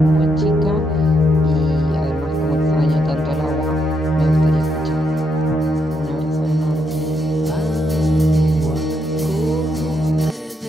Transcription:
Already playing: kettle gongs B1 D#3, synth drone D#2 D#3
0.42 kettle gongs G#4
5.52 synth drone D#2 D#3, kettle gongs D#3

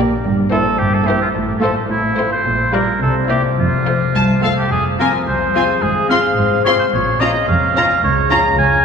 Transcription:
Already playing: double bass section A#1, cello section A#2, harp A#2 A#3 D4 G4, viola section A#3, violin section G4
0.00 violin section D5
0.24 double bass section G1, cello section G2, harp G2
0.51 viola section A#3, harp C4, violin section E4 C5, oboe A4
0.78 double bass section G1, cello section G2, oboe G4, harp A#4
0.94 oboe A4
1.06 viola section A#3, harp E4, violin section E4 C5, oboe G4
1.22 oboe F4
1.35 double bass section A1, harp A2, cello section A2
1.61 viola section A3, violin section F4 C5, oboe A4
1.90 double bass section A1, cello section A2, oboe E4, harp A4
2.18 viola section A3, harp F4, violin section F4 C5
2.32 oboe C5
2.45 double bass section A#1, harp A#2, cello section A#2
2.73 viola section G3, harp F4, violin section F4 D5, oboe A#4
3.02 double bass section C2, cello section C3, harp C3, oboe A4
3.29 viola section A#3, violin section E4 D5, harp E4 A#4, oboe G4
3.58 double bass section F1, cello section F2, harp F3, oboe F4
3.86 viola section A3, harp F4, violin section F4 C5
4.14 cello section C2, double bass section C2, harp C5, violin section A5
4.42 viola section A3, violin section F4 F5, oboe A4, harp A4
4.57 oboe G4
4.71 double bass section F1, cello section F2, harp F3, oboe G#4
4.99 viola section C4, harp F4, violin section F4 G#5, oboe A#4
5.26 double bass section C2, cello section C2, harp C5, oboe C5
5.54 viola section C4, violin section F4 G#5, harp G#4
5.82 double bass section G#1, harp G#2, cello section G#2, oboe G#4
6.09 harp C4, viola section C4, violin section F4 C6, oboe F5
6.37 double bass section G#1, cello section G#2, harp C5
6.65 viola section C4, harp F4, violin section F4 C6, oboe C#5
6.79 oboe C5
6.92 double bass section A#1, harp A#2, cello section A#2, oboe C#5
7.20 harp C#4, viola section C#4, violin section F4 A#5, oboe D#5
7.47 double bass section F1, cello section F2, harp A#4, oboe F5
7.76 viola section C#4, violin section F4 A#5
8.02 cello section C#2, double bass section C#2, harp C#3, oboe C#5
8.30 viola section C#4, harp C#4, violin section F4 A#5, oboe A#5
8.58 double bass section C#2, cello section C#2, harp A#4, oboe G#5

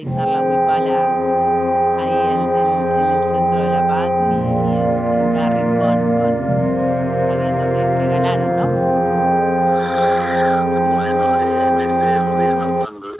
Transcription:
0.04 double bass section F1, cello section F2, synth drone F2, glass harmonica G#4 C5 G5
4.32 double bass section A#1, cello section A#2, glass harmonica A#4 D5 F5
6.47 double bass section C2, synth drone F2, cello section C3, glass harmonica C5
8.61 double bass section F1, cello section F2, glass harmonica G5
8.65 glass harmonica G#4

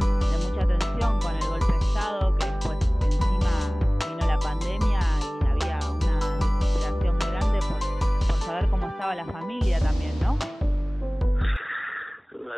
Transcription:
Already playing: analog synth pad G3 G4 B4 D5
0.00 808-style bass G1, harp G3 D4 B4, felt piano B4 B5, synth bell D6, kick, closed hi-hat
0.21 808-style bass G1, felt piano D5 D6, kick, open hi-hat
0.41 closed hi-hat
0.51 808-style bass D2
0.61 808-style bass G1, kick
0.81 felt piano E5 E6, clap, closed hi-hat
1.01 808-style bass G1, felt piano D5 D6, synth bell A5, kick, closed hi-hat
1.21 synth bell B5, closed hi-hat
1.41 felt piano C5 C6, synth bell C6, closed hi-hat
1.61 808-style bass G1, felt piano B4 B5, synth bell D6, kick, closed hi-hat
1.81 808-style bass G1, kick, open hi-hat
2.01 felt piano A4 A5, closed hi-hat
2.21 808-style bass G1, kick
2.41 felt piano G4 G5, clap, closed hi-hat
2.61 synth bell B5, closed hi-hat
2.81 808-style bass D2, kick, closed hi-hat
3.01 808-style bass G1, felt piano B4 B5, kick, closed hi-hat
3.11 closed hi-hat
3.19 808-style bass G1, harp G3 D4, felt piano B4 B5, synth bell B5, kick, closed hi-hat
3.24 harp B4
3.41 808-style bass D2, felt piano D5 D6, kick, open hi-hat
3.61 closed hi-hat
3.81 808-style bass G2, kick
4.01 felt piano E5 E6, clap, closed hi-hat
4.21 808-style bass G1, felt piano D5 D6, synth bell A5, kick, closed hi-hat
4.41 synth bell B5, closed hi-hat
4.61 felt piano C5 C6, synth bell C6, closed hi-hat
4.81 808-style bass G1, felt piano B4 B5, synth bell D6, kick, closed hi-hat
5.01 808-style bass G1, kick, open hi-hat
5.21 felt piano A4 A5, closed hi-hat
5.41 808-style bass D2, kick
5.61 felt piano G4 G5, clap, closed hi-hat
5.81 synth bell D6, closed hi-hat
6.00 808-style bass G1, harp G3 D4 B4, synth bell B5, kick, closed hi-hat
6.21 felt piano B4 B5, synth bell E6, closed hi-hat
6.38 808-style bass G1, harp G3 D4, analog synth pad G3 G4 B4 D5, felt piano B4 B5, synth bell D6, kick, closed hi-hat
6.44 harp B4
6.61 808-style bass G1, felt piano D5 D6, kick, open hi-hat
6.81 closed hi-hat
6.91 808-style bass D2
7.01 808-style bass G1, kick
7.21 felt piano E5 E6, clap, closed hi-hat
7.41 808-style bass G1, felt piano D5 D6, synth bell A5, kick, closed hi-hat
7.61 synth bell B5, closed hi-hat
7.81 felt piano C5 C6, synth bell C6, closed hi-hat
8.01 808-style bass G1, felt piano B4 B5, synth bell D6, kick, closed hi-hat
8.21 808-style bass G1, kick, open hi-hat
8.41 felt piano A4 A5, closed hi-hat
8.61 808-style bass G1, kick
8.81 felt piano G4 G5
9.01 synth bell B5
9.41 felt piano B4 B5
9.61 808-style bass G1, felt piano B3 B4, kick, downlifter
9.81 808-style bass D2, felt piano D4 D5, kick
10.21 808-style bass G2, kick
10.41 felt piano E4 E5, clap
10.61 808-style bass G1, felt piano D4 D5, kick
11.01 felt piano C4 C5
11.21 808-style bass G1, felt piano B3 B4, kick
11.41 808-style bass G1, kick

